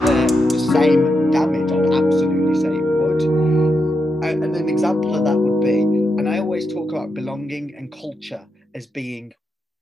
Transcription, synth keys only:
Already playing: B2 F#3 D#4 B4
0.68 F#3 C#4
0.72 D#4 A#4

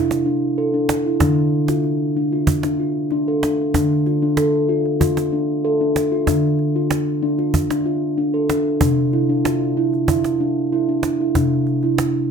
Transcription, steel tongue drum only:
Already playing: C3 E4
0.26 D4
0.58 A4
0.74 D4
1.06 E4
1.21 D3 D4
1.69 F4
2.17 D4
2.32 F4
2.64 D4
2.80 F4
3.12 D4
3.28 A4
3.43 D4
3.74 D3 D4
4.07 F4
4.22 D4
4.37 A4
4.69 F4
5.00 F4
5.33 D4
5.65 A4
5.81 D4
6.12 F4
6.27 D3 D4
6.76 F4
7.23 D4
7.38 F4
7.71 D4
7.86 F4
8.18 D4
8.34 A4
8.50 D4
8.81 C3 D4
9.13 E4
9.29 D4
9.45 F4
9.77 E4
10.09 E4
10.40 D4
10.72 E4
10.89 D4
11.20 E4
11.35 C3 D4
11.84 E4

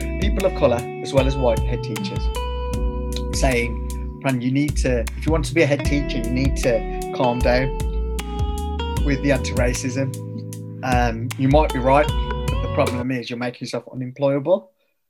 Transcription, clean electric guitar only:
Already playing: E4
0.40 F#4
1.20 A4
1.97 A4
2.36 B4
5.79 D#4
5.85 E4
6.63 F#4
7.24 A4
8.19 G#4
8.79 A#4
8.98 B4
11.70 A4
12.04 A#4
12.09 B4
12.48 C#5

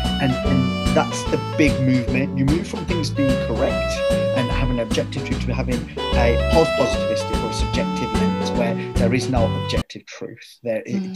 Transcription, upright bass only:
0.05 D2
0.45 F#2
0.85 A#2
1.26 A2
1.67 G2
2.07 F#2
2.48 E2
2.89 A1
3.29 C#2
3.69 B1
3.95 muted upright bass stroke
4.10 A1
4.50 E1
4.76 muted upright bass stroke
4.91 G#1
5.31 B1
5.72 D2
6.12 C#2
6.52 E2
6.93 G2
7.33 A2
7.73 D2
8.14 F#2
8.54 B2
8.95 A2
9.36 G2
9.76 F#2

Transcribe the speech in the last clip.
and mm. and that's the big movement you move from things being correct and having an objective truth to having a post positivistic or a subjective lens where there is no objective truth there mm.